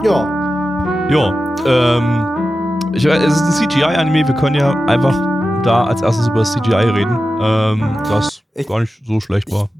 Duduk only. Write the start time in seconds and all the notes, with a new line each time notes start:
0.01 E4
0.10 D4
0.85 F#4
1.24 D4
1.61 E4
1.98 D4
2.37 E4
3.13 D4
3.90 C4
4.57 E4
4.66 D4
5.43 G4
5.81 E4
6.20 D4
6.60 B3
7.00 E4
7.04 F#4
7.15 E4
7.81 D4
7.86 C4
7.96 D4